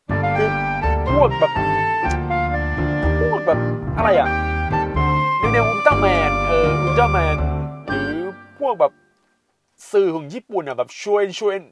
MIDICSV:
0, 0, Header, 1, 6, 480
1, 0, Start_track
1, 0, Key_signature, -2, "minor"
1, 0, Tempo, 484653
1, 89, Time_signature, 4, 2, 24, 8
1, 6327, Tempo, 490597
1, 10139, End_track
2, 0, Start_track
2, 0, Title_t, "Bandoneon"
2, 0, Program_c, 0, 23
2, 106, Note_on_c, 0, 74, 67
2, 212, Note_off_c, 0, 74, 0
2, 227, Note_on_c, 0, 77, 75
2, 343, Note_on_c, 0, 79, 81
2, 345, Note_off_c, 0, 77, 0
2, 791, Note_off_c, 0, 79, 0
2, 815, Note_on_c, 0, 81, 76
2, 925, Note_off_c, 0, 81, 0
2, 1059, Note_on_c, 0, 84, 85
2, 1169, Note_off_c, 0, 84, 0
2, 1294, Note_on_c, 0, 82, 80
2, 1535, Note_on_c, 0, 81, 82
2, 1547, Note_off_c, 0, 82, 0
2, 2021, Note_on_c, 0, 79, 77
2, 2036, Note_off_c, 0, 81, 0
2, 2131, Note_off_c, 0, 79, 0
2, 2277, Note_on_c, 0, 77, 74
2, 2510, Note_on_c, 0, 74, 68
2, 2519, Note_off_c, 0, 77, 0
2, 3664, Note_off_c, 0, 74, 0
2, 3985, Note_on_c, 0, 75, 73
2, 4075, Note_off_c, 0, 75, 0
2, 4095, Note_on_c, 0, 77, 75
2, 4140, Note_off_c, 0, 77, 0
2, 4209, Note_on_c, 0, 79, 87
2, 4638, Note_off_c, 0, 79, 0
2, 4678, Note_on_c, 0, 81, 78
2, 4780, Note_off_c, 0, 81, 0
2, 4911, Note_on_c, 0, 84, 89
2, 5388, Note_on_c, 0, 86, 98
2, 5393, Note_off_c, 0, 84, 0
2, 7270, Note_off_c, 0, 86, 0
2, 7803, Note_on_c, 0, 91, 68
2, 8017, Note_off_c, 0, 91, 0
2, 10139, End_track
3, 0, Start_track
3, 0, Title_t, "Hollow-body jazz guitar"
3, 0, Program_c, 1, 26
3, 5863, Note_on_c, 1, 74, 91
3, 5926, Note_off_c, 1, 74, 0
3, 6089, Note_on_c, 1, 77, 85
3, 6572, Note_on_c, 1, 70, 61
3, 6583, Note_off_c, 1, 77, 0
3, 6797, Note_on_c, 1, 74, 78
3, 6820, Note_off_c, 1, 70, 0
3, 7739, Note_off_c, 1, 74, 0
3, 7783, Note_on_c, 1, 74, 54
3, 8007, Note_off_c, 1, 74, 0
3, 10139, End_track
4, 0, Start_track
4, 0, Title_t, "Violin section"
4, 0, Program_c, 2, 48
4, 80, Note_on_c, 2, 62, 53
4, 198, Note_off_c, 2, 62, 0
4, 213, Note_on_c, 2, 65, 57
4, 317, Note_on_c, 2, 67, 66
4, 326, Note_off_c, 2, 65, 0
4, 777, Note_off_c, 2, 67, 0
4, 800, Note_on_c, 2, 69, 68
4, 914, Note_off_c, 2, 69, 0
4, 1046, Note_on_c, 2, 72, 71
4, 1158, Note_off_c, 2, 72, 0
4, 1283, Note_on_c, 2, 70, 65
4, 1516, Note_off_c, 2, 70, 0
4, 1522, Note_on_c, 2, 69, 75
4, 1981, Note_off_c, 2, 69, 0
4, 2000, Note_on_c, 2, 67, 64
4, 2114, Note_off_c, 2, 67, 0
4, 2256, Note_on_c, 2, 65, 55
4, 2484, Note_off_c, 2, 65, 0
4, 2491, Note_on_c, 2, 62, 69
4, 3654, Note_off_c, 2, 62, 0
4, 3972, Note_on_c, 2, 63, 60
4, 4068, Note_off_c, 2, 63, 0
4, 4086, Note_on_c, 2, 65, 53
4, 4133, Note_off_c, 2, 65, 0
4, 4205, Note_on_c, 2, 67, 67
4, 4636, Note_off_c, 2, 67, 0
4, 4677, Note_on_c, 2, 69, 72
4, 4780, Note_off_c, 2, 69, 0
4, 4917, Note_on_c, 2, 72, 70
4, 5349, Note_off_c, 2, 72, 0
4, 5384, Note_on_c, 2, 74, 88
4, 7268, Note_off_c, 2, 74, 0
4, 7790, Note_on_c, 2, 67, 54
4, 8010, Note_off_c, 2, 67, 0
4, 10139, End_track
5, 0, Start_track
5, 0, Title_t, "Grand piano"
5, 0, Program_c, 3, 0
5, 93, Note_on_c, 3, 55, 64
5, 106, Note_on_c, 3, 31, 68
5, 107, Note_on_c, 3, 43, 74
5, 109, Note_on_c, 3, 58, 54
5, 119, Note_on_c, 3, 62, 57
5, 129, Note_on_c, 3, 69, 71
5, 785, Note_off_c, 3, 55, 0
5, 792, Note_off_c, 3, 31, 0
5, 792, Note_off_c, 3, 43, 0
5, 793, Note_off_c, 3, 58, 0
5, 798, Note_off_c, 3, 62, 0
5, 803, Note_off_c, 3, 69, 0
5, 822, Note_on_c, 3, 55, 57
5, 823, Note_on_c, 3, 58, 60
5, 826, Note_on_c, 3, 62, 52
5, 828, Note_on_c, 3, 38, 72
5, 830, Note_on_c, 3, 50, 70
5, 833, Note_on_c, 3, 69, 65
5, 1024, Note_off_c, 3, 55, 0
5, 1025, Note_off_c, 3, 58, 0
5, 1026, Note_off_c, 3, 62, 0
5, 1028, Note_off_c, 3, 38, 0
5, 1028, Note_off_c, 3, 50, 0
5, 1030, Note_off_c, 3, 69, 0
5, 1077, Note_on_c, 3, 48, 78
5, 1077, Note_on_c, 3, 51, 58
5, 1079, Note_on_c, 3, 55, 50
5, 1080, Note_on_c, 3, 36, 75
5, 1085, Note_on_c, 3, 60, 61
5, 1086, Note_on_c, 3, 67, 61
5, 1272, Note_off_c, 3, 51, 0
5, 1273, Note_off_c, 3, 48, 0
5, 1274, Note_off_c, 3, 36, 0
5, 1274, Note_off_c, 3, 55, 0
5, 1277, Note_off_c, 3, 60, 0
5, 1277, Note_off_c, 3, 67, 0
5, 1540, Note_on_c, 3, 55, 56
5, 1542, Note_on_c, 3, 51, 64
5, 1545, Note_on_c, 3, 31, 72
5, 1546, Note_on_c, 3, 60, 49
5, 1548, Note_on_c, 3, 43, 69
5, 1549, Note_on_c, 3, 67, 68
5, 1744, Note_off_c, 3, 55, 0
5, 1745, Note_off_c, 3, 51, 0
5, 1746, Note_off_c, 3, 31, 0
5, 1747, Note_off_c, 3, 60, 0
5, 1748, Note_off_c, 3, 43, 0
5, 1749, Note_off_c, 3, 67, 0
5, 2001, Note_on_c, 3, 50, 67
5, 2006, Note_on_c, 3, 53, 58
5, 2014, Note_on_c, 3, 38, 75
5, 2015, Note_off_c, 3, 50, 0
5, 2022, Note_on_c, 3, 50, 74
5, 2024, Note_on_c, 3, 58, 64
5, 2038, Note_on_c, 3, 65, 74
5, 2699, Note_off_c, 3, 53, 0
5, 2703, Note_off_c, 3, 38, 0
5, 2707, Note_off_c, 3, 50, 0
5, 2708, Note_off_c, 3, 58, 0
5, 2716, Note_off_c, 3, 65, 0
5, 2751, Note_on_c, 3, 38, 73
5, 2752, Note_on_c, 3, 50, 76
5, 2755, Note_on_c, 3, 53, 66
5, 2759, Note_on_c, 3, 58, 55
5, 2763, Note_on_c, 3, 65, 68
5, 2949, Note_off_c, 3, 38, 0
5, 2951, Note_off_c, 3, 53, 0
5, 2952, Note_off_c, 3, 50, 0
5, 2953, Note_off_c, 3, 58, 0
5, 2955, Note_off_c, 3, 65, 0
5, 2992, Note_on_c, 3, 51, 68
5, 2994, Note_on_c, 3, 55, 51
5, 2995, Note_on_c, 3, 39, 75
5, 2999, Note_on_c, 3, 58, 58
5, 3001, Note_on_c, 3, 67, 66
5, 3191, Note_off_c, 3, 55, 0
5, 3192, Note_off_c, 3, 39, 0
5, 3193, Note_off_c, 3, 58, 0
5, 3194, Note_off_c, 3, 67, 0
5, 3196, Note_off_c, 3, 51, 0
5, 3486, Note_on_c, 3, 34, 70
5, 3488, Note_on_c, 3, 58, 64
5, 3490, Note_on_c, 3, 51, 60
5, 3490, Note_on_c, 3, 55, 54
5, 3492, Note_on_c, 3, 46, 67
5, 3497, Note_on_c, 3, 67, 64
5, 3675, Note_off_c, 3, 34, 0
5, 3676, Note_off_c, 3, 58, 0
5, 3677, Note_off_c, 3, 51, 0
5, 3677, Note_off_c, 3, 55, 0
5, 3678, Note_off_c, 3, 46, 0
5, 3680, Note_off_c, 3, 67, 0
5, 3784, Note_on_c, 3, 36, 43
5, 3832, Note_off_c, 3, 36, 0
5, 3838, Note_on_c, 3, 37, 53
5, 3889, Note_off_c, 3, 37, 0
5, 3910, Note_on_c, 3, 38, 62
5, 3944, Note_on_c, 3, 51, 67
5, 3954, Note_off_c, 3, 38, 0
5, 3959, Note_off_c, 3, 51, 0
5, 3960, Note_on_c, 3, 55, 57
5, 3969, Note_on_c, 3, 51, 74
5, 3970, Note_on_c, 3, 39, 81
5, 3971, Note_on_c, 3, 60, 61
5, 3995, Note_on_c, 3, 67, 78
5, 4628, Note_off_c, 3, 55, 0
5, 4633, Note_off_c, 3, 51, 0
5, 4634, Note_off_c, 3, 39, 0
5, 4634, Note_off_c, 3, 60, 0
5, 4646, Note_off_c, 3, 67, 0
5, 4670, Note_on_c, 3, 51, 76
5, 4671, Note_on_c, 3, 60, 62
5, 4674, Note_on_c, 3, 55, 59
5, 4675, Note_on_c, 3, 39, 76
5, 4676, Note_on_c, 3, 67, 76
5, 4863, Note_off_c, 3, 51, 0
5, 4863, Note_off_c, 3, 60, 0
5, 4865, Note_off_c, 3, 39, 0
5, 4865, Note_off_c, 3, 55, 0
5, 4866, Note_off_c, 3, 67, 0
5, 4913, Note_on_c, 3, 50, 76
5, 4915, Note_on_c, 3, 57, 65
5, 4917, Note_on_c, 3, 38, 78
5, 4921, Note_on_c, 3, 66, 73
5, 4925, Note_on_c, 3, 60, 64
5, 5105, Note_off_c, 3, 57, 0
5, 5106, Note_off_c, 3, 38, 0
5, 5106, Note_off_c, 3, 50, 0
5, 5108, Note_off_c, 3, 66, 0
5, 5109, Note_off_c, 3, 60, 0
5, 5370, Note_on_c, 3, 50, 61
5, 5372, Note_on_c, 3, 57, 62
5, 5374, Note_on_c, 3, 45, 79
5, 5374, Note_on_c, 3, 60, 61
5, 5381, Note_on_c, 3, 33, 81
5, 5381, Note_on_c, 3, 66, 74
5, 5571, Note_off_c, 3, 50, 0
5, 5572, Note_off_c, 3, 45, 0
5, 5572, Note_off_c, 3, 57, 0
5, 5573, Note_off_c, 3, 60, 0
5, 5576, Note_off_c, 3, 33, 0
5, 5576, Note_off_c, 3, 66, 0
5, 5838, Note_on_c, 3, 50, 64
5, 5853, Note_on_c, 3, 55, 61
5, 5858, Note_on_c, 3, 31, 77
5, 5861, Note_on_c, 3, 43, 81
5, 5869, Note_on_c, 3, 58, 68
5, 5882, Note_on_c, 3, 65, 80
5, 6527, Note_off_c, 3, 50, 0
5, 6535, Note_off_c, 3, 55, 0
5, 6537, Note_off_c, 3, 31, 0
5, 6538, Note_off_c, 3, 43, 0
5, 6542, Note_on_c, 3, 50, 60
5, 6543, Note_off_c, 3, 58, 0
5, 6549, Note_off_c, 3, 65, 0
5, 6557, Note_off_c, 3, 50, 0
5, 6564, Note_on_c, 3, 38, 83
5, 6566, Note_on_c, 3, 50, 72
5, 6566, Note_on_c, 3, 55, 64
5, 6571, Note_on_c, 3, 58, 57
5, 6587, Note_on_c, 3, 65, 70
5, 7261, Note_off_c, 3, 38, 0
5, 7262, Note_off_c, 3, 50, 0
5, 7262, Note_off_c, 3, 55, 0
5, 7264, Note_off_c, 3, 58, 0
5, 7272, Note_off_c, 3, 65, 0
5, 7294, Note_on_c, 3, 50, 70
5, 7296, Note_on_c, 3, 57, 55
5, 7297, Note_on_c, 3, 60, 57
5, 7301, Note_on_c, 3, 66, 64
5, 7303, Note_on_c, 3, 38, 65
5, 7503, Note_off_c, 3, 50, 0
5, 7503, Note_off_c, 3, 57, 0
5, 7503, Note_off_c, 3, 60, 0
5, 7505, Note_off_c, 3, 66, 0
5, 7506, Note_off_c, 3, 38, 0
5, 7792, Note_on_c, 3, 43, 51
5, 7792, Note_on_c, 3, 65, 45
5, 7793, Note_on_c, 3, 58, 44
5, 7793, Note_on_c, 3, 67, 50
5, 7989, Note_off_c, 3, 43, 0
5, 7990, Note_off_c, 3, 58, 0
5, 7990, Note_off_c, 3, 65, 0
5, 7990, Note_off_c, 3, 67, 0
5, 10139, End_track
6, 0, Start_track
6, 0, Title_t, "Upright bass"
6, 0, Program_c, 4, 32
6, 92, Note_on_c, 4, 31, 79
6, 784, Note_off_c, 4, 31, 0
6, 827, Note_on_c, 4, 38, 74
6, 1027, Note_off_c, 4, 38, 0
6, 1064, Note_on_c, 4, 36, 76
6, 1266, Note_off_c, 4, 36, 0
6, 1548, Note_on_c, 4, 31, 73
6, 1748, Note_off_c, 4, 31, 0
6, 2039, Note_on_c, 4, 38, 73
6, 2716, Note_off_c, 4, 38, 0
6, 2745, Note_on_c, 4, 38, 83
6, 2946, Note_off_c, 4, 38, 0
6, 2996, Note_on_c, 4, 39, 80
6, 3192, Note_off_c, 4, 39, 0
6, 3478, Note_on_c, 4, 34, 78
6, 3671, Note_off_c, 4, 34, 0
6, 3779, Note_on_c, 4, 36, 46
6, 3823, Note_off_c, 4, 36, 0
6, 3829, Note_on_c, 4, 37, 52
6, 3884, Note_off_c, 4, 37, 0
6, 3891, Note_on_c, 4, 38, 60
6, 3940, Note_off_c, 4, 38, 0
6, 3946, Note_on_c, 4, 39, 92
6, 4621, Note_off_c, 4, 39, 0
6, 4660, Note_on_c, 4, 39, 83
6, 4858, Note_off_c, 4, 39, 0
6, 4894, Note_on_c, 4, 38, 72
6, 5094, Note_off_c, 4, 38, 0
6, 5373, Note_on_c, 4, 33, 79
6, 5572, Note_off_c, 4, 33, 0
6, 5850, Note_on_c, 4, 31, 79
6, 6533, Note_off_c, 4, 31, 0
6, 6568, Note_on_c, 4, 38, 84
6, 7263, Note_off_c, 4, 38, 0
6, 7298, Note_on_c, 4, 38, 78
6, 7504, Note_off_c, 4, 38, 0
6, 7789, Note_on_c, 4, 31, 44
6, 7988, Note_off_c, 4, 31, 0
6, 10139, End_track
0, 0, End_of_file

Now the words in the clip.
คือพวกแบบคือพวกแบบอะไรอะแนวแนวอุลตร้าแมนเอออุลตร้าแมนหรือพวกแบบสื่อของญี่ปุ่นอะแบบช่วยช่วย